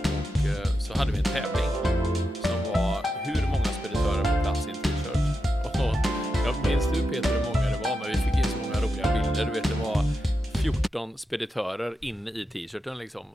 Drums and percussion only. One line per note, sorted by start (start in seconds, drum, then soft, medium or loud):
0.05 snare loud
0.05 clap loud
0.05 closed hi-hat medium
0.05 tambourine loud
0.25 closed hi-hat medium
0.35 kick loud
0.35 open hi-hat medium
0.55 closed hi-hat soft
0.65 kick loud
0.65 closed hi-hat medium
0.65 tambourine medium
0.85 closed hi-hat medium
0.95 kick medium
0.95 snare medium
0.95 closed hi-hat medium
0.95 tambourine medium
1.14 kick medium
1.14 closed hi-hat medium
1.25 snare loud
1.25 clap loud
1.25 closed hi-hat medium
1.25 tambourine loud
1.45 closed hi-hat medium
1.55 kick medium
1.55 open hi-hat medium
1.55 tambourine medium
1.75 closed hi-hat medium
1.85 kick loud
1.85 closed hi-hat medium
1.85 tambourine medium
2.05 closed hi-hat medium
2.15 closed hi-hat medium
2.15 tambourine medium
2.35 closed hi-hat medium
2.45 snare loud
2.45 clap loud
2.45 closed hi-hat medium
2.45 tambourine loud
2.65 closed hi-hat medium
2.75 kick loud
2.75 open hi-hat medium
2.95 closed hi-hat medium
3.05 closed hi-hat medium
3.05 tambourine medium
3.25 closed hi-hat soft
3.35 kick medium
3.35 snare medium
3.35 closed hi-hat medium
3.35 tambourine medium
3.54 kick medium
3.54 closed hi-hat medium
3.65 snare loud
3.65 clap medium
3.65 closed hi-hat medium
3.65 tambourine loud
3.84 closed hi-hat medium
3.95 kick medium
3.95 open hi-hat medium
3.95 tambourine medium
4.14 closed hi-hat medium
4.25 kick loud
4.25 closed hi-hat medium
4.25 tambourine medium
4.44 closed hi-hat medium
4.55 closed hi-hat medium
4.55 tambourine medium
4.74 closed hi-hat medium
4.84 snare loud
4.84 clap medium
4.84 closed hi-hat medium
4.84 tambourine loud
5.04 closed hi-hat medium
5.14 kick loud
5.14 open hi-hat medium
5.34 closed hi-hat medium
5.44 kick loud
5.44 closed hi-hat medium
5.44 tambourine medium
5.64 closed hi-hat soft
5.74 kick medium
5.74 snare medium
5.74 closed hi-hat medium
5.74 tambourine medium
5.94 kick medium
5.94 closed hi-hat medium
6.04 snare loud
6.04 clap loud
6.04 closed hi-hat medium
6.04 tambourine loud
6.24 closed hi-hat medium
6.34 kick loud
6.34 open hi-hat medium
6.34 tambourine medium
6.54 closed hi-hat medium
6.64 kick loud
6.64 closed hi-hat medium
6.64 tambourine medium
6.83 closed hi-hat medium
6.94 closed hi-hat medium
6.94 tambourine medium
7.14 closed hi-hat medium
7.24 snare loud
7.24 clap loud
7.24 closed hi-hat medium
7.24 tambourine loud
7.44 closed hi-hat medium
7.54 kick loud
7.54 open hi-hat medium
7.74 closed hi-hat soft
7.84 closed hi-hat medium
7.84 tambourine medium
8.04 closed hi-hat medium
8.14 kick medium
8.14 snare medium
8.14 closed hi-hat medium
8.14 tambourine medium
8.34 kick medium
8.34 closed hi-hat medium
8.44 snare loud
8.44 clap loud
8.44 closed hi-hat medium
8.44 tambourine loud
8.64 closed hi-hat medium
8.74 kick medium
8.74 open hi-hat medium
8.74 tambourine medium
8.94 closed hi-hat medium
9.04 kick loud
9.04 closed hi-hat medium
9.04 tambourine medium
9.24 closed hi-hat medium
9.34 closed hi-hat medium
9.34 tambourine medium
9.54 closed hi-hat medium
9.64 snare loud
9.64 clap loud
9.64 closed hi-hat medium
9.64 tambourine loud
9.84 closed hi-hat medium
9.95 kick loud
9.95 open hi-hat medium
10.15 closed hi-hat soft
10.25 kick loud
10.25 closed hi-hat medium
10.25 tambourine medium
10.44 closed hi-hat soft
10.55 kick loud
10.55 snare medium
10.55 closed hi-hat medium
10.55 tambourine medium
10.74 kick medium
10.74 closed hi-hat medium
10.84 snare loud
10.84 clap loud
10.84 closed hi-hat medium
10.84 tambourine loud